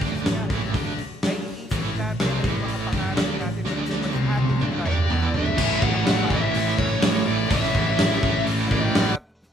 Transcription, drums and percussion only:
0.01 kick, open hi-hat
0.14 snare
0.26 snare, open hi-hat
0.50 kick, open hi-hat
0.74 kick, open hi-hat
0.98 open hi-hat
1.23 snare, open hi-hat
1.48 open hi-hat
1.71 kick, open hi-hat
1.96 open hi-hat
2.20 snare, open hi-hat
2.44 kick, open hi-hat
2.68 open hi-hat
2.93 kick, open hi-hat
3.17 snare, open hi-hat
3.41 open hi-hat
3.65 snare
3.89 snare
4.02 snare
4.13 high tom
4.37 high tom
4.50 mid tom
4.62 mid tom
4.86 mid tom
4.98 mid tom
5.10 mid tom
5.34 floor tom
5.46 floor tom
5.58 kick, crash
5.71 snare
5.82 kick
6.07 snare, open hi-hat
6.30 kick
6.54 open hi-hat
6.79 kick
7.02 snare, open hi-hat
7.50 kick, open hi-hat
7.63 snare
7.75 kick
7.99 snare, open hi-hat
8.23 kick
8.47 open hi-hat
8.71 kick
8.95 snare, open hi-hat

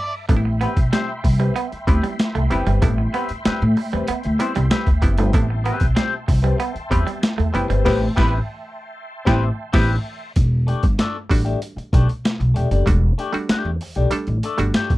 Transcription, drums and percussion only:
0.29 kick, closed hi-hat
0.61 closed hi-hat
0.77 kick, closed hi-hat
0.93 snare, closed hi-hat
1.24 kick, open hi-hat
1.40 closed hi-hat
1.56 closed hi-hat
1.72 closed hi-hat
1.87 kick, closed hi-hat
2.04 closed hi-hat
2.19 snare, closed hi-hat
2.35 closed hi-hat
2.51 closed hi-hat
2.67 closed hi-hat
2.82 kick, closed hi-hat
3.14 closed hi-hat
3.29 closed hi-hat
3.45 snare, closed hi-hat
3.77 open hi-hat
3.92 closed hi-hat
4.07 closed hi-hat
4.23 closed hi-hat
4.40 closed hi-hat
4.55 closed hi-hat
4.71 snare, closed hi-hat
4.87 kick, closed hi-hat
5.02 kick, closed hi-hat
5.18 closed hi-hat
5.33 kick, closed hi-hat
5.65 closed hi-hat
5.80 kick, closed hi-hat
5.96 snare, closed hi-hat
6.28 kick, open hi-hat
6.44 closed hi-hat
6.60 closed hi-hat
6.76 closed hi-hat
6.91 kick, closed hi-hat
7.08 closed hi-hat
7.23 snare, closed hi-hat
7.40 closed hi-hat
7.55 closed hi-hat
7.70 closed hi-hat
7.86 kick, snare, crash
8.17 kick, snare
9.27 kick, snare
9.73 kick, snare, crash
10.36 kick, closed hi-hat
10.68 closed hi-hat
10.83 kick, closed hi-hat
10.99 snare, closed hi-hat
11.30 kick, open hi-hat
11.46 closed hi-hat
11.62 closed hi-hat
11.78 closed hi-hat
11.93 kick, closed hi-hat
12.09 closed hi-hat
12.25 snare, closed hi-hat
12.41 closed hi-hat
12.56 closed hi-hat
12.71 closed hi-hat
12.87 kick, closed hi-hat
13.19 closed hi-hat
13.34 closed hi-hat
13.49 snare, closed hi-hat
13.81 open hi-hat
13.95 closed hi-hat
14.11 closed hi-hat
14.27 closed hi-hat
14.43 closed hi-hat
14.58 closed hi-hat
14.74 snare, closed hi-hat
14.90 kick, closed hi-hat

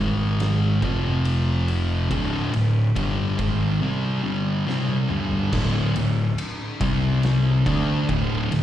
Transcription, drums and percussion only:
0.40 snare, ride
0.82 kick, ride
1.25 ride
1.68 ride
2.11 kick, ride
2.54 ride
2.96 kick, ride
3.39 kick, ride
4.69 snare
4.89 high tom
5.11 mid tom
5.32 floor tom
5.53 kick, crash
5.96 ride
6.38 ride
6.81 kick, ride
7.23 snare, ride
7.66 kick, ride
8.09 kick, ride
8.52 snare, ride

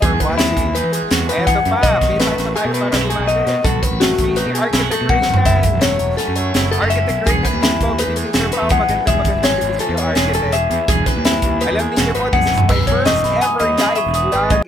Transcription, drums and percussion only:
0.02 kick, closed hi-hat
0.20 kick, closed hi-hat
0.39 snare, closed hi-hat
0.57 kick, closed hi-hat
0.75 closed hi-hat
0.93 closed hi-hat
1.11 snare, closed hi-hat
1.29 closed hi-hat
1.47 kick, closed hi-hat
1.65 closed hi-hat
1.83 kick, closed hi-hat
2.01 kick, snare, closed hi-hat
2.20 snare, closed hi-hat
2.38 snare, closed hi-hat
2.56 closed hi-hat
2.74 closed hi-hat
2.92 snare, closed hi-hat
3.10 closed hi-hat
3.28 closed hi-hat
3.47 snare, closed hi-hat
3.65 kick, closed hi-hat
3.83 kick, closed hi-hat
4.01 snare, closed hi-hat
4.18 kick, closed hi-hat
4.36 snare, closed hi-hat
4.55 closed hi-hat
4.73 snare, closed hi-hat
4.91 closed hi-hat
5.09 kick, high tom
5.22 snare
5.34 floor tom
5.45 kick, closed hi-hat
5.63 kick, closed hi-hat
5.81 snare, closed hi-hat
5.99 closed hi-hat
6.18 snare, closed hi-hat
6.36 closed hi-hat
6.54 snare, closed hi-hat
6.73 closed hi-hat
6.90 closed hi-hat
7.09 closed hi-hat
7.27 kick, closed hi-hat
7.45 kick, closed hi-hat
7.63 snare, closed hi-hat
7.81 kick, closed hi-hat
7.99 closed hi-hat
8.16 closed hi-hat
8.33 snare, closed hi-hat
8.52 closed hi-hat
8.69 kick, closed hi-hat
8.89 closed hi-hat
9.07 kick, closed hi-hat
9.25 kick, closed hi-hat
9.43 snare, closed hi-hat
9.61 closed hi-hat
9.79 closed hi-hat
9.97 closed hi-hat
10.15 snare, closed hi-hat
10.33 closed hi-hat
10.52 closed hi-hat
10.71 closed hi-hat
10.88 kick, closed hi-hat
11.06 kick, snare, closed hi-hat
11.25 snare, closed hi-hat
11.42 kick, closed hi-hat
11.61 closed hi-hat
11.79 closed hi-hat
11.96 snare, closed hi-hat
12.15 closed hi-hat
12.33 kick, high tom
12.46 snare
12.58 floor tom
12.69 kick, crash
12.87 kick, closed hi-hat
13.05 snare, closed hi-hat
13.24 snare, closed hi-hat
13.41 snare, closed hi-hat
13.59 closed hi-hat
13.78 snare, closed hi-hat
13.95 closed hi-hat
14.14 closed hi-hat
14.32 closed hi-hat
14.50 kick, closed hi-hat

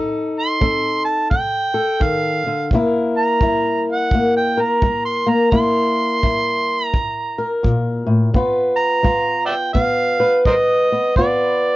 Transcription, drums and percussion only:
0.61 kick
1.31 kick
2.01 kick
2.71 kick
3.41 kick
4.11 kick
4.82 kick
5.52 kick
6.23 kick
6.94 kick
7.64 kick
8.35 kick
9.05 kick
9.75 kick
10.45 kick
11.16 kick

